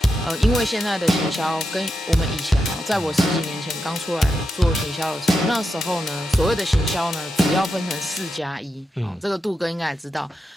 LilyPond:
\new DrumStaff \with { instrumentName = "Drums" } \drummode { \time 4/4 \tempo 4 = 114 <bd cymr>8 cymr16 bd16 cymr8 cymr8 <cymr sn>8 cymr8 cymr8 cymr8 | <bd cymr>8 cymr16 bd16 cymr8 cymr8 <cymr sn>8 cymr8 cymr8 cymr8 | <bd cymr>8 cymr16 bd16 cymr8 cymr8 <cymr sn>8 cymr8 cymr8 cymr8 | <bd cymr>8 cymr16 bd16 cymr8 cymr8 <cymr sn>16 sn16 cymr8 cymr8 cymr8 | }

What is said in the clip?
呃，因为现在的行销跟我们以前哦，在我十几年前刚出来做行销的时候，那时候呢，所谓的行销呢，主要分成四加一，哦，这个杜哥应该也知道，